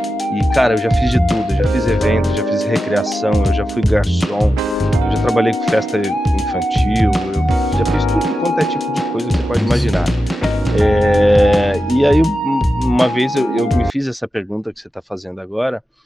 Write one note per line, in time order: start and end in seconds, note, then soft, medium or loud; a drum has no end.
0.00 0.44 G#3 medium
0.00 0.44 C4 medium
0.00 0.45 D#4 medium
0.00 0.45 G4 medium
0.00 0.45 A#4 medium
0.00 0.21 F5 loud
0.00 closed hi-hat medium
0.20 0.50 G5 loud
0.20 closed hi-hat medium
0.40 kick medium
0.40 closed hi-hat soft
0.50 0.58 G5 medium
0.50 closed hi-hat medium
0.56 1.59 F5 loud
0.77 closed hi-hat soft
0.91 1.09 G#1 medium
0.91 kick medium
0.91 closed hi-hat medium
1.11 1.26 F2 loud
1.11 kick loud
1.11 closed hi-hat soft
1.28 finger snap medium
1.28 muted fingered electric bass stroke soft
1.28 snare loud
1.28 closed hi-hat medium
1.49 1.61 C2 medium
1.49 closed hi-hat soft
1.60 1.67 B4 medium
1.64 1.98 G#3 medium
1.64 1.98 C4 medium
1.64 1.98 D#4 medium
1.64 1.98 G4 medium
1.64 1.99 A#4 medium
1.64 2.04 C5 medium
1.64 kick medium
1.64 open hi-hat medium
1.86 1.98 G1 medium
1.86 snare soft
1.86 closed hi-hat soft
2.00 2.31 F1 loud
2.00 3.36 G#3 medium
2.00 3.37 C4 medium
2.00 3.37 D#4 medium
2.00 3.37 G4 medium
2.00 3.37 C5 medium
2.00 2.69 D5 loud
2.00 closed hi-hat medium
2.24 snare soft
2.24 closed hi-hat medium
2.37 closed hi-hat medium
2.61 closed hi-hat medium
2.69 2.77 D5 medium
2.75 3.08 D#5 medium
2.75 finger snap medium
2.75 snare loud
2.75 closed hi-hat medium
2.96 closed hi-hat medium
3.06 3.14 G5 medium
3.12 3.84 F5 medium
3.12 closed hi-hat medium
3.33 kick medium
3.33 closed hi-hat soft
3.45 kick medium
3.45 closed hi-hat medium
3.69 closed hi-hat soft
3.83 4.02 G#1 medium
3.83 kick medium
3.83 closed hi-hat medium
4.04 4.18 F2 loud
4.04 closed hi-hat medium
4.21 finger snap loud
4.21 muted fingered electric bass stroke soft
4.21 snare loud
4.21 closed hi-hat loud
4.40 4.53 C2 medium
4.40 kick medium
4.40 closed hi-hat soft
4.56 4.90 G#3 loud
4.56 4.91 C4 medium
4.56 4.91 D#4 medium
4.56 4.91 G4 medium
4.56 4.91 C5 loud
4.56 open hi-hat medium
4.80 4.91 G1 loud
4.80 snare soft
4.80 closed hi-hat soft
4.93 5.23 G#1 loud
4.93 6.29 B3 medium
4.93 6.29 C#4 medium
4.93 6.30 D#4 medium
4.93 6.30 F#4 medium
4.93 5.02 G#4 medium
4.93 5.65 F#5 loud
4.93 kick loud
4.93 closed hi-hat medium
5.01 6.33 A#4 medium
5.16 snare soft
5.16 closed hi-hat medium
5.29 closed hi-hat medium
5.53 closed hi-hat medium
5.65 6.00 F5 loud
5.65 finger snap medium
5.65 snare loud
5.65 closed hi-hat medium
5.88 closed hi-hat medium
6.04 6.55 G#5 loud
6.04 closed hi-hat medium
6.25 kick loud
6.25 closed hi-hat soft
6.38 closed hi-hat medium
6.55 6.78 F#5 loud
6.62 closed hi-hat soft
6.76 6.94 B1 loud
6.76 7.75 F#5 loud
6.76 kick medium
6.76 closed hi-hat medium
6.96 closed hi-hat medium
7.00 7.11 G#2 loud
7.00 kick loud
7.13 finger snap loud
7.13 muted fingered electric bass stroke soft
7.13 snare loud
7.13 closed hi-hat loud
7.34 7.47 D#2 medium
7.34 closed hi-hat soft
7.49 7.83 B3 medium
7.49 7.83 C#4 medium
7.49 7.83 D#4 medium
7.49 7.84 F#4 medium
7.49 7.84 A#4 medium
7.49 kick medium
7.49 open hi-hat medium
7.72 7.83 F#1 loud
7.72 10.06 G#5 loud
7.72 snare soft
7.72 closed hi-hat soft
7.85 8.16 G#1 loud
7.85 9.22 B3 medium
7.85 9.22 C#4 medium
7.85 9.22 D#4 medium
7.85 9.23 F#4 medium
7.85 7.94 A4 medium
7.85 snare medium
7.85 closed hi-hat medium
7.94 9.26 A#4 medium
8.09 closed hi-hat medium
8.21 snare medium
8.21 closed hi-hat medium
8.45 closed hi-hat medium
8.61 snare medium
8.61 closed hi-hat medium
8.81 closed hi-hat medium
8.96 snare medium
8.96 closed hi-hat medium
9.20 closed hi-hat soft
9.30 kick medium
9.30 closed hi-hat medium
9.34 snare medium
9.54 9.66 G#2 loud
9.54 snare medium
9.54 closed hi-hat medium
9.69 9.87 C#2 loud
9.69 snare medium
9.69 closed hi-hat medium
9.89 10.03 G#1 medium
9.89 closed hi-hat soft
9.93 snare medium
10.06 10.24 A#1 medium
10.06 snare loud
10.06 closed hi-hat medium
10.27 snare medium
10.27 closed hi-hat soft
10.41 10.60 G#1 loud
10.41 10.76 B3 medium
10.41 10.76 C#4 medium
10.41 10.76 D#4 medium
10.41 10.76 F#4 medium
10.41 10.76 A#4 loud
10.41 10.58 D#5 medium
10.41 snare loud
10.41 open hi-hat medium
10.64 10.76 A#1 loud
10.64 snare medium
10.64 closed hi-hat soft
10.78 12.06 F1 medium
10.78 12.15 G3 medium
10.78 12.15 C4 medium
10.78 12.15 D#4 medium
10.78 12.15 A#4 medium
10.78 11.35 G5 loud
10.78 kick loud
10.78 closed hi-hat medium
10.84 12.18 G#3 medium
11.01 closed hi-hat soft
11.14 closed hi-hat medium
11.35 kick medium
11.35 closed hi-hat soft
11.40 11.92 G#5 loud
11.53 finger snap medium
11.53 snare loud
11.53 closed hi-hat medium
11.74 closed hi-hat soft
11.90 12.25 A#5 loud
11.90 closed hi-hat medium
12.11 kick medium
12.11 closed hi-hat soft
12.24 13.00 A#5 loud
12.24 closed hi-hat medium
12.61 12.91 A#1 medium
12.61 kick medium
12.61 closed hi-hat medium
12.81 closed hi-hat soft
12.99 13.57 G#5 medium
12.99 finger snap medium
12.99 snare loud
12.99 closed hi-hat medium
13.20 closed hi-hat soft
13.35 13.69 G#3 medium
13.35 13.69 C4 medium
13.35 13.69 D#4 medium
13.35 13.69 G4 medium
13.35 13.69 A#4 medium
13.35 closed hi-hat medium
13.58 13.90 F5 loud
13.58 closed hi-hat soft
13.71 13.90 F1 medium
13.71 13.90 G#3 medium
13.71 13.90 C4 medium
13.71 13.90 D#4 medium
13.71 13.90 G4 medium
13.71 13.90 C5 medium
13.71 kick loud
13.71 closed hi-hat medium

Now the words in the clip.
E, cara, eu já fiz de tudo, eu já fiz evento, já fiz recreação, eu já fui garçom, eu já trabalhei com festa infantil, eu já fiz tudo quanto é tipo de coisa que você pode imaginar. Sim. É, e aí, uma vez eu, eu, me fiz essa pergunta que você está fazendo agora,